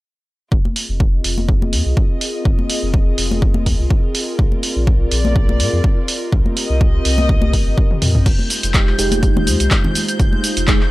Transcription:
0.52 0.61 F1 loud
0.52 6.04 C4 medium
0.52 8.26 F4 medium
0.52 4.35 F4 medium
0.52 6.04 G#4 medium
0.52 4.35 D#5 medium
0.52 kick loud
0.65 8.26 A#4 medium
0.65 high conga medium
0.76 open hi-hat loud
0.89 1.19 F1 loud
1.00 kick loud
1.24 1.74 F1 medium
1.24 open hi-hat medium
1.31 4.39 D#5 medium
1.38 high conga medium
1.49 kick loud
1.62 high conga medium
1.73 1.82 F2 medium
1.73 open hi-hat loud
1.86 1.94 C2 loud
1.97 kick loud
2.21 open hi-hat medium
2.45 2.55 F1 loud
2.45 kick loud
2.59 high conga medium
2.70 open hi-hat loud
2.83 3.13 F1 loud
2.94 kick loud
3.18 3.68 F1 medium
3.18 open hi-hat medium
3.31 high conga medium
3.42 kick loud
3.54 high conga loud
3.66 3.76 F2 medium
3.66 kick medium
3.66 open hi-hat loud
3.79 3.87 C2 loud
3.90 kick loud
4.15 open hi-hat medium
4.39 4.48 A#1 medium
4.39 8.22 A#4 medium
4.39 6.07 D5 medium
4.39 kick loud
4.52 high conga medium
4.63 open hi-hat loud
4.76 5.06 A#1 medium
4.87 kick loud
5.10 5.61 A#1 medium
5.10 6.08 D5 medium
5.10 open hi-hat medium
5.25 high conga medium
5.36 kick loud
5.49 high conga medium
5.60 5.69 A#2 medium
5.60 open hi-hat loud
5.73 5.81 F2 loud
5.84 kick loud
6.08 8.24 C4 medium
6.08 8.24 G4 medium
6.08 8.24 D#5 medium
6.08 open hi-hat loud
6.32 6.42 C2 medium
6.32 kick loud
6.46 high conga medium
6.57 open hi-hat loud
6.64 8.26 D#5 medium
6.70 7.00 C2 loud
6.81 kick loud
7.05 7.55 C2 medium
7.05 open hi-hat medium
7.18 high conga medium
7.29 kick loud
7.42 high conga medium
7.53 7.63 G1 medium
7.53 kick medium
7.53 open hi-hat loud
7.67 7.74 G1 loud
7.78 kick loud
7.91 high tom medium
8.02 8.16 F2 medium
8.02 open hi-hat medium
8.02 mid tom medium
8.15 8.23 G1 loud
8.15 mid tom medium
8.26 8.35 F1 loud
8.26 10.90 G#3 medium
8.26 10.90 D#4 medium
8.26 10.90 F4 medium
8.26 10.90 C5 medium
8.26 10.90 G6 medium
8.26 kick loud
8.26 closed hi-hat medium
8.26 crash medium
8.26 shaker soft
8.39 high conga medium
8.50 open hi-hat loud
8.50 shaker medium
8.63 8.93 F1 loud
8.63 closed hi-hat medium
8.63 shaker soft
8.74 8.96 G#3 medium
8.74 8.96 D#4 medium
8.74 8.96 G4 medium
8.74 kick loud
8.74 clap loud
8.74 closed hi-hat medium
8.74 shaker soft
8.87 clap soft
8.98 9.49 F1 medium
8.98 9.20 G#3 medium
8.98 9.20 D#4 medium
8.98 9.20 G4 loud
8.98 open hi-hat medium
8.98 shaker medium
9.12 closed hi-hat medium
9.12 high conga medium
9.12 shaker soft
9.22 10.65 G#3 medium
9.22 10.65 D#4 medium
9.22 10.66 G4 medium
9.22 kick loud
9.22 closed hi-hat medium
9.22 shaker soft
9.37 high conga medium
9.37 low conga medium
9.47 9.56 F2 medium
9.47 open hi-hat loud
9.47 shaker medium
9.60 9.68 C2 loud
9.60 closed hi-hat medium
9.60 shaker soft
9.71 kick loud
9.71 clap loud
9.71 closed hi-hat medium
9.71 shaker soft
9.84 low conga medium
9.95 open hi-hat medium
9.95 high conga medium
9.95 shaker medium
10.08 closed hi-hat medium
10.08 shaker soft
10.20 10.29 F1 loud
10.20 kick loud
10.20 closed hi-hat soft
10.20 shaker soft
10.33 high conga medium
10.44 open hi-hat loud
10.44 shaker medium
10.57 10.87 F1 loud
10.57 closed hi-hat medium
10.57 shaker soft
10.67 10.80 G#3 medium
10.67 10.80 D#4 medium
10.67 10.80 G#4 loud
10.67 kick loud
10.67 clap loud
10.67 closed hi-hat medium
10.67 shaker soft
10.81 clap soft

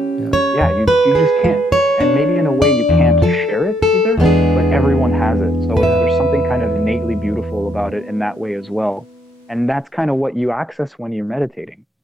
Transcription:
0.00 0.53 A3 medium
0.00 0.56 C#4 medium
0.00 0.56 G4 soft
0.33 0.87 C#5 loud
0.61 1.38 E2 medium
0.88 1.72 B4 medium
1.15 3.19 G#4 soft
1.44 2.25 G#3 medium
1.72 2.61 C#5 loud
2.00 3.18 D4 soft
2.62 3.11 D5 loud
2.89 3.22 E2 medium
3.22 4.10 F3 medium
3.22 3.81 A4 medium
3.82 4.13 A4 medium
4.17 7.88 E2 medium
4.17 7.91 G#3 medium
4.17 7.92 B3 medium
4.24 5.76 D4 medium
4.24 5.83 G#4 medium
5.77 9.48 B4 medium
5.83 9.54 E5 medium

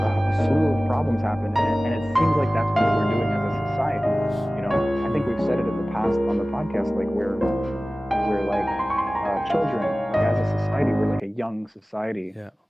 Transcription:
0.00 0.38 G1 medium
0.00 1.58 G5 medium
0.38 1.54 C#3 soft
0.38 1.54 A#3 soft
0.38 1.55 D#4 medium
1.56 2.15 C#3 soft
1.56 2.15 A#3 soft
1.56 2.15 D#4 soft
1.56 2.18 A#5 medium
2.16 2.77 G#1 medium
2.16 2.78 C6 medium
2.76 4.01 C3 soft
2.76 4.01 G#3 soft
2.76 4.01 D#4 medium
2.76 4.04 F5 medium
4.03 4.67 C3 soft
4.03 4.68 G#3 soft
4.03 4.68 D#4 medium
4.03 4.70 D#5 medium
4.71 5.36 C#2 medium
4.71 6.04 C#5 medium
5.39 6.01 F3 soft
5.39 6.01 G#3 soft
5.39 6.01 C#4 soft
6.04 6.71 C#2 medium
6.04 7.41 A#4 medium
6.73 7.39 G3 soft
6.73 7.39 A#3 soft
6.73 7.39 D#4 soft
7.41 8.11 C2 soft
7.41 9.49 C5 medium
8.11 9.46 G#3 soft
8.11 9.46 D#4 soft
8.11 8.53 G5 medium
8.53 8.69 G#5 medium
8.67 8.81 A#5 medium
8.79 8.91 C6 medium
8.90 9.00 C#6 medium
8.98 9.07 C6 medium
9.07 9.16 G#5 medium
9.15 9.26 A#5 soft
9.25 9.37 G#5 medium
9.37 9.49 G5 medium
9.50 10.13 G#3 soft
9.50 10.13 D#4 soft
9.50 9.84 F5 medium
9.82 10.15 C#5 medium
10.14 10.78 G#1 medium
10.14 11.20 D#5 medium
10.81 11.20 G#3 soft
10.81 11.20 C4 soft
10.81 11.20 D#4 medium

